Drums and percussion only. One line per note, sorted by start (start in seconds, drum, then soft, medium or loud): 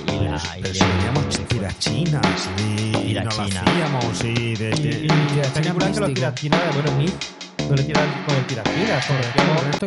0.08 kick loud
0.08 closed hi-hat loud
0.45 closed hi-hat medium
0.65 closed hi-hat medium
0.81 snare loud
0.81 closed hi-hat medium
1.00 closed hi-hat soft
1.15 closed hi-hat medium
1.35 kick medium
1.35 closed hi-hat soft
1.50 kick loud
1.50 closed hi-hat medium
1.69 closed hi-hat soft
1.86 kick medium
1.86 closed hi-hat medium
2.06 closed hi-hat soft
2.23 snare loud
2.23 closed hi-hat medium
2.43 closed hi-hat soft
2.58 closed hi-hat medium
2.78 closed hi-hat medium
2.94 kick loud
2.94 closed hi-hat loud
3.31 closed hi-hat medium
3.51 closed hi-hat medium
3.67 snare loud
3.67 closed hi-hat medium
3.86 closed hi-hat soft
4.01 closed hi-hat medium
4.21 kick medium
4.21 closed hi-hat soft
4.36 kick loud
4.36 closed hi-hat medium
4.55 closed hi-hat soft
4.72 kick loud
4.72 closed hi-hat medium
4.92 closed hi-hat soft
5.09 snare loud
5.09 closed hi-hat medium
5.29 closed hi-hat soft
5.44 closed hi-hat medium
5.63 closed hi-hat medium
5.80 closed hi-hat loud
6.16 closed hi-hat medium
6.37 closed hi-hat medium
6.52 snare loud
6.52 closed hi-hat medium
6.72 closed hi-hat soft
6.87 closed hi-hat medium
7.07 closed hi-hat soft
7.21 closed hi-hat medium
7.41 closed hi-hat soft
7.59 closed hi-hat medium
7.77 closed hi-hat soft
7.95 snare loud
7.95 closed hi-hat medium
8.29 snare soft
8.29 closed hi-hat medium
8.49 closed hi-hat medium
8.65 kick loud
8.65 closed hi-hat loud
8.65 crash loud
8.87 closed hi-hat soft
9.02 closed hi-hat medium
9.23 closed hi-hat medium
9.38 snare loud
9.38 closed hi-hat loud
9.58 closed hi-hat medium
9.73 closed hi-hat medium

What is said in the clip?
Y Pero, la, pero le- si teníamos le tirachinas de, y no lo Tirachina. hacíamos y de, y, de- y películas que los tirachinas, bueno, en It, no le tiran con el tirachinas, Correcto, correcto.